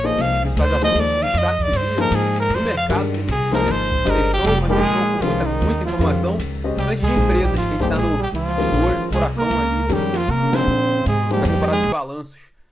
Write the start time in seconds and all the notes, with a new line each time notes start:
Already playing: A#1
0.04 F3 A#3 D#4 G#4 C5 D#5
0.17 C2 F5, ride
0.45 G#4
0.56 D2, hi-hat pedal, ride
0.60 C5
0.70 snare
0.81 F3 A#3 D#4 G#4 C5 D#5, snare
0.95 D#2, ride
1.00 D5
1.23 F5
1.34 F2, ride
1.38 D#5
1.59 D5, kick
1.72 G2, hi-hat pedal, ride
1.77 C5
1.97 F3 A#3 D#4 G#4 A#4 C5, ride
2.11 G#2, hi-hat pedal, ride
2.15 G#4
2.36 A#4, ride
2.50 F2, ride
2.55 C5
2.77 F5
2.89 G2 D#3 G#3 D4 G4 A#4, hi-hat pedal, ride
3.14 ride
3.28 C2 G#4, ride
3.52 F3 A#3 D#4 G#4 A#4 C5, snare
3.67 G#1, ride
3.71 C5
3.92 kick
4.05 G1 G#3 D4 G4 C5 D#5, hi-hat pedal, ride
4.10 A#4
4.31 G4, ride
4.43 F1 G3 G4, ride
4.69 F3 G#3 A#3 D#4 G#4 A#4
4.82 A#1, ride
5.21 C2 D#3 F3 G#3 C#4 F4 G4 A#4, hi-hat pedal, ride
5.46 D#3 D#4
5.61 D#2, ride
5.85 F3 F4, snare
5.99 F2 D#3 G#3 C#4 G4 A#4, ride
6.38 C#2, hi-hat pedal, ride
6.64 G#3 C#4 G4 C5 D#5
6.77 C2 G3 G4, ride
7.02 G#3 G#4, kick, crash
7.16 A#1 F3 A#3 D#4 G#4 C5
7.41 G3 G4, kick
7.55 G#1 F3 F4, hi-hat pedal, ride
7.80 F3 G3 A#3 D#4 G4 G#4 C5, kick, ride
7.94 A#1 G#3, ride
7.98 G#4
8.19 G3 G4
8.33 C#2 F3 F4, ride
8.47 snare
8.57 D#3 G#3 C#4 G4 A#4, snare, ride
8.72 A#1, ride
8.97 muted upright bass stroke
9.11 C2 G#3 G#4, hi-hat pedal, ride
9.37 A#3 A#4
9.50 C#2, ride
9.89 F2 D#3 G3 G#3 C#4 G4 A#4, hi-hat pedal, ride
9.93 G4
10.14 F3 F4, snare, ride
10.28 C3 A#3 A#4
10.53 F3 A#3 C4 D#4 G#4 C5, snare, ride
10.67 A#2
11.06 G#2 G#3 G#4, hi-hat pedal, ride
11.30 F3 G3 A#3 D#4 G4 G#4 C5, ride
11.45 F2 G3 G4, hi-hat pedal, ride
11.71 G#3 G#4
11.83 A#1, ride